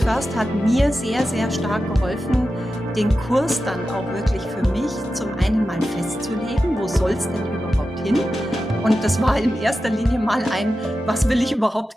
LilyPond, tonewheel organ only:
\new Staff \with { instrumentName = "Tonewheel organ" } { \time 6/8 \key f \major \tempo 4. = 52 << { r2. | r2. | r4. <f'' d'''>8 <d'' bes''>16 <bes' g''>16 <a' f''>16 <f' d''>16~ | <f' d''>16 r2 r8. |
r2. | } \\ { <f a g' e''>4. <ees aes a f' g' d''>4. | <bes d' a' c''>2. | <bes d' e' f' c''>2. | <f a g' d'' g''>2. |
<a c' a' bes' c''>2. | } >> }